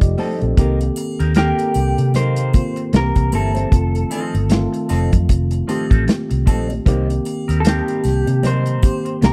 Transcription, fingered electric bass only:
0, 0, Header, 1, 2, 480
1, 0, Start_track
1, 0, Tempo, 785958
1, 352, Time_signature, 4, 2, 24, 8
1, 5695, End_track
2, 0, Start_track
2, 0, Title_t, "Fingered electric bass"
2, 0, Program_c, 0, 33
2, 9, Note_on_c, 0, 29, 78
2, 90, Note_off_c, 0, 29, 0
2, 258, Note_on_c, 0, 34, 85
2, 336, Note_off_c, 0, 34, 0
2, 351, Note_on_c, 0, 36, 92
2, 543, Note_off_c, 0, 36, 0
2, 734, Note_on_c, 0, 39, 81
2, 925, Note_off_c, 0, 39, 0
2, 1072, Note_on_c, 0, 36, 87
2, 1183, Note_off_c, 0, 36, 0
2, 1211, Note_on_c, 0, 48, 91
2, 1595, Note_off_c, 0, 48, 0
2, 1791, Note_on_c, 0, 36, 94
2, 1903, Note_off_c, 0, 36, 0
2, 1929, Note_on_c, 0, 36, 85
2, 2010, Note_off_c, 0, 36, 0
2, 2034, Note_on_c, 0, 31, 86
2, 2225, Note_off_c, 0, 31, 0
2, 2272, Note_on_c, 0, 29, 104
2, 2463, Note_off_c, 0, 29, 0
2, 2653, Note_on_c, 0, 31, 90
2, 2844, Note_off_c, 0, 31, 0
2, 2996, Note_on_c, 0, 29, 93
2, 3106, Note_off_c, 0, 29, 0
2, 3133, Note_on_c, 0, 41, 95
2, 3212, Note_off_c, 0, 41, 0
2, 3234, Note_on_c, 0, 29, 83
2, 3424, Note_off_c, 0, 29, 0
2, 3611, Note_on_c, 0, 33, 91
2, 3691, Note_off_c, 0, 33, 0
2, 3854, Note_on_c, 0, 36, 79
2, 3953, Note_off_c, 0, 36, 0
2, 3953, Note_on_c, 0, 34, 85
2, 4144, Note_off_c, 0, 34, 0
2, 4191, Note_on_c, 0, 36, 97
2, 4383, Note_off_c, 0, 36, 0
2, 4573, Note_on_c, 0, 39, 92
2, 4764, Note_off_c, 0, 39, 0
2, 4915, Note_on_c, 0, 36, 88
2, 5025, Note_off_c, 0, 36, 0
2, 5053, Note_on_c, 0, 48, 96
2, 5436, Note_off_c, 0, 48, 0
2, 5635, Note_on_c, 0, 36, 100
2, 5695, Note_off_c, 0, 36, 0
2, 5695, End_track
0, 0, End_of_file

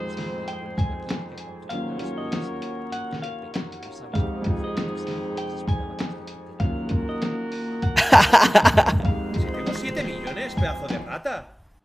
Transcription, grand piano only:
0, 0, Header, 1, 2, 480
1, 0, Start_track
1, 0, Tempo, 612245
1, 1334, Time_signature, 4, 2, 24, 8
1, 8764, End_track
2, 0, Start_track
2, 0, Title_t, "Grand piano"
2, 0, Program_c, 0, 0
2, 0, Control_c, 0, 64, 127
2, 0, Note_on_c, 0, 41, 79
2, 0, Note_on_c, 0, 56, 71
2, 0, Note_on_c, 0, 60, 74
2, 0, Note_on_c, 0, 63, 72
2, 0, Note_on_c, 0, 65, 86
2, 0, Note_on_c, 0, 67, 86
2, 456, Note_off_c, 0, 41, 0
2, 461, Note_off_c, 0, 56, 0
2, 466, Note_off_c, 0, 60, 0
2, 471, Note_off_c, 0, 63, 0
2, 475, Note_off_c, 0, 65, 0
2, 1332, Note_on_c, 0, 39, 75
2, 1342, Note_on_c, 0, 54, 71
2, 1344, Control_c, 0, 64, 0
2, 1351, Note_off_c, 0, 67, 0
2, 1351, Note_on_c, 0, 58, 75
2, 1362, Note_on_c, 0, 61, 75
2, 1371, Note_on_c, 0, 65, 79
2, 1497, Control_c, 0, 64, 127
2, 1530, Note_off_c, 0, 39, 0
2, 1539, Note_off_c, 0, 54, 0
2, 1542, Note_on_c, 0, 39, 72
2, 1549, Note_off_c, 0, 58, 0
2, 1551, Note_on_c, 0, 54, 69
2, 1556, Note_off_c, 0, 61, 0
2, 1560, Note_off_c, 0, 65, 0
2, 1561, Note_on_c, 0, 58, 71
2, 1571, Note_on_c, 0, 61, 71
2, 1581, Note_on_c, 0, 65, 81
2, 2375, Note_off_c, 0, 39, 0
2, 2380, Note_off_c, 0, 54, 0
2, 2385, Note_off_c, 0, 58, 0
2, 2390, Note_off_c, 0, 61, 0
2, 2394, Note_off_c, 0, 65, 0
2, 3241, Note_on_c, 0, 41, 77
2, 3250, Note_on_c, 0, 56, 69
2, 3260, Note_on_c, 0, 60, 71
2, 3264, Control_c, 0, 64, 0
2, 3270, Note_on_c, 0, 63, 71
2, 3280, Note_on_c, 0, 67, 85
2, 3390, Control_c, 0, 64, 127
2, 3453, Note_off_c, 0, 41, 0
2, 3460, Note_off_c, 0, 56, 0
2, 3465, Note_off_c, 0, 60, 0
2, 3465, Note_on_c, 0, 41, 82
2, 3470, Note_off_c, 0, 63, 0
2, 3474, Note_on_c, 0, 56, 72
2, 3475, Note_off_c, 0, 67, 0
2, 3485, Note_on_c, 0, 60, 70
2, 3494, Note_on_c, 0, 63, 73
2, 3504, Note_on_c, 0, 65, 86
2, 4297, Note_off_c, 0, 41, 0
2, 4301, Note_off_c, 0, 56, 0
2, 4307, Note_off_c, 0, 60, 0
2, 4311, Note_off_c, 0, 63, 0
2, 4316, Note_off_c, 0, 65, 0
2, 5173, Note_on_c, 0, 39, 73
2, 5182, Note_on_c, 0, 54, 70
2, 5185, Control_c, 0, 64, 0
2, 5192, Note_on_c, 0, 58, 77
2, 5202, Note_on_c, 0, 61, 71
2, 5212, Note_on_c, 0, 65, 79
2, 5331, Control_c, 0, 64, 127
2, 5370, Note_off_c, 0, 39, 0
2, 5380, Note_off_c, 0, 54, 0
2, 5382, Note_on_c, 0, 39, 74
2, 5389, Note_off_c, 0, 58, 0
2, 5391, Note_on_c, 0, 54, 66
2, 5396, Note_off_c, 0, 61, 0
2, 5401, Note_off_c, 0, 65, 0
2, 5401, Note_on_c, 0, 58, 71
2, 5411, Note_on_c, 0, 61, 71
2, 5421, Note_on_c, 0, 65, 82
2, 6215, Note_off_c, 0, 39, 0
2, 6220, Note_off_c, 0, 54, 0
2, 6225, Note_off_c, 0, 58, 0
2, 6230, Note_off_c, 0, 61, 0
2, 6235, Note_off_c, 0, 65, 0
2, 7081, Note_on_c, 0, 41, 83
2, 7092, Note_on_c, 0, 56, 72
2, 7101, Note_on_c, 0, 60, 69
2, 7103, Control_c, 0, 64, 0
2, 7111, Note_on_c, 0, 63, 70
2, 7120, Note_on_c, 0, 67, 84
2, 7234, Control_c, 0, 64, 127
2, 7291, Note_off_c, 0, 41, 0
2, 7301, Note_off_c, 0, 56, 0
2, 7303, Note_on_c, 0, 41, 80
2, 7305, Note_off_c, 0, 60, 0
2, 7310, Note_off_c, 0, 63, 0
2, 7313, Note_on_c, 0, 56, 72
2, 7315, Note_off_c, 0, 67, 0
2, 7322, Note_on_c, 0, 60, 72
2, 7332, Note_on_c, 0, 63, 70
2, 7342, Note_on_c, 0, 65, 91
2, 8136, Note_off_c, 0, 41, 0
2, 8141, Note_off_c, 0, 56, 0
2, 8145, Note_off_c, 0, 60, 0
2, 8150, Note_off_c, 0, 63, 0
2, 8155, Note_off_c, 0, 65, 0
2, 8764, End_track
0, 0, End_of_file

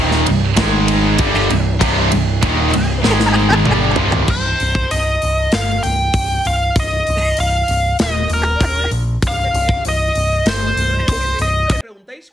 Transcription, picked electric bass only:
0, 0, Header, 1, 2, 480
1, 0, Start_track
1, 0, Key_signature, -3, "minor"
1, 0, Tempo, 617920
1, 1409, Time_signature, 4, 2, 24, 8
1, 9172, End_track
2, 0, Start_track
2, 0, Title_t, "Picked electric bass"
2, 0, Program_c, 0, 34
2, 0, Note_on_c, 0, 27, 85
2, 194, Note_off_c, 0, 27, 0
2, 216, Note_on_c, 0, 24, 84
2, 437, Note_off_c, 0, 24, 0
2, 445, Note_on_c, 0, 32, 105
2, 896, Note_off_c, 0, 32, 0
2, 926, Note_on_c, 0, 31, 93
2, 1151, Note_off_c, 0, 31, 0
2, 1172, Note_on_c, 0, 24, 72
2, 1394, Note_off_c, 0, 24, 0
2, 1408, Note_on_c, 0, 24, 82
2, 1631, Note_off_c, 0, 24, 0
2, 1652, Note_on_c, 0, 24, 88
2, 1873, Note_off_c, 0, 24, 0
2, 1883, Note_on_c, 0, 27, 92
2, 2108, Note_off_c, 0, 27, 0
2, 2132, Note_on_c, 0, 24, 76
2, 2353, Note_off_c, 0, 24, 0
2, 2375, Note_on_c, 0, 32, 94
2, 2819, Note_off_c, 0, 32, 0
2, 2857, Note_on_c, 0, 31, 96
2, 3076, Note_off_c, 0, 31, 0
2, 3096, Note_on_c, 0, 24, 80
2, 3315, Note_off_c, 0, 24, 0
2, 3325, Note_on_c, 0, 24, 76
2, 3518, Note_off_c, 0, 24, 0
2, 3575, Note_on_c, 0, 24, 83
2, 3765, Note_off_c, 0, 24, 0
2, 3820, Note_on_c, 0, 24, 82
2, 4007, Note_off_c, 0, 24, 0
2, 4060, Note_on_c, 0, 24, 86
2, 4247, Note_off_c, 0, 24, 0
2, 4298, Note_on_c, 0, 31, 85
2, 4486, Note_off_c, 0, 31, 0
2, 4539, Note_on_c, 0, 24, 80
2, 4727, Note_off_c, 0, 24, 0
2, 4769, Note_on_c, 0, 24, 75
2, 4961, Note_off_c, 0, 24, 0
2, 5014, Note_on_c, 0, 24, 82
2, 5204, Note_off_c, 0, 24, 0
2, 5249, Note_on_c, 0, 24, 79
2, 5441, Note_off_c, 0, 24, 0
2, 5500, Note_on_c, 0, 24, 94
2, 5687, Note_off_c, 0, 24, 0
2, 5732, Note_on_c, 0, 24, 83
2, 5923, Note_off_c, 0, 24, 0
2, 5970, Note_on_c, 0, 24, 82
2, 6161, Note_off_c, 0, 24, 0
2, 6215, Note_on_c, 0, 27, 92
2, 6405, Note_off_c, 0, 27, 0
2, 6443, Note_on_c, 0, 27, 80
2, 6637, Note_off_c, 0, 27, 0
2, 6686, Note_on_c, 0, 27, 82
2, 6879, Note_off_c, 0, 27, 0
2, 6921, Note_on_c, 0, 34, 86
2, 7116, Note_off_c, 0, 34, 0
2, 7167, Note_on_c, 0, 24, 73
2, 7360, Note_off_c, 0, 24, 0
2, 7407, Note_on_c, 0, 24, 91
2, 7600, Note_off_c, 0, 24, 0
2, 7650, Note_on_c, 0, 24, 87
2, 7842, Note_off_c, 0, 24, 0
2, 7886, Note_on_c, 0, 24, 86
2, 8079, Note_off_c, 0, 24, 0
2, 8120, Note_on_c, 0, 31, 93
2, 8316, Note_off_c, 0, 31, 0
2, 8360, Note_on_c, 0, 24, 86
2, 8556, Note_off_c, 0, 24, 0
2, 8604, Note_on_c, 0, 24, 86
2, 8798, Note_off_c, 0, 24, 0
2, 8849, Note_on_c, 0, 24, 82
2, 9041, Note_off_c, 0, 24, 0
2, 9090, Note_on_c, 0, 24, 84
2, 9172, Note_off_c, 0, 24, 0
2, 9172, End_track
0, 0, End_of_file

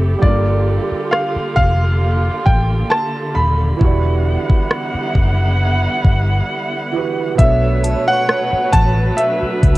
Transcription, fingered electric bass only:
0, 0, Header, 1, 3, 480
1, 0, Start_track
1, 0, Tempo, 895522
1, 121, Time_signature, 4, 2, 24, 8
1, 5242, End_track
2, 0, Start_track
2, 0, Title_t, "Fingered electric bass"
2, 0, Program_c, 0, 33
2, 0, Note_on_c, 0, 30, 87
2, 72, Note_off_c, 0, 30, 0
2, 121, Note_on_c, 0, 31, 101
2, 415, Note_off_c, 0, 31, 0
2, 841, Note_on_c, 0, 29, 87
2, 1223, Note_off_c, 0, 29, 0
2, 1321, Note_on_c, 0, 33, 81
2, 1512, Note_off_c, 0, 33, 0
2, 1801, Note_on_c, 0, 27, 87
2, 1992, Note_off_c, 0, 27, 0
2, 2042, Note_on_c, 0, 28, 99
2, 2335, Note_off_c, 0, 28, 0
2, 2762, Note_on_c, 0, 30, 85
2, 3143, Note_off_c, 0, 30, 0
2, 3241, Note_on_c, 0, 31, 85
2, 3432, Note_off_c, 0, 31, 0
2, 3961, Note_on_c, 0, 35, 100
2, 4255, Note_off_c, 0, 35, 0
2, 4682, Note_on_c, 0, 33, 98
2, 4872, Note_off_c, 0, 33, 0
2, 5161, Note_on_c, 0, 37, 93
2, 5242, Note_off_c, 0, 37, 0
2, 5242, End_track
3, 0, Start_track
3, 0, Title_t, "Muted fingered electric bass strokes"
3, 491, Note_on_c, 9, 29, 43
3, 545, Note_off_c, 9, 29, 0
3, 729, Note_on_c, 9, 29, 46
3, 783, Note_off_c, 9, 29, 0
3, 2411, Note_on_c, 9, 29, 44
3, 2465, Note_off_c, 9, 29, 0
3, 2650, Note_on_c, 9, 29, 43
3, 2704, Note_off_c, 9, 29, 0
3, 4571, Note_on_c, 9, 29, 45
3, 4624, Note_off_c, 9, 29, 0
3, 5051, Note_on_c, 9, 29, 47
3, 5105, Note_off_c, 9, 29, 0
3, 5242, End_track
0, 0, End_of_file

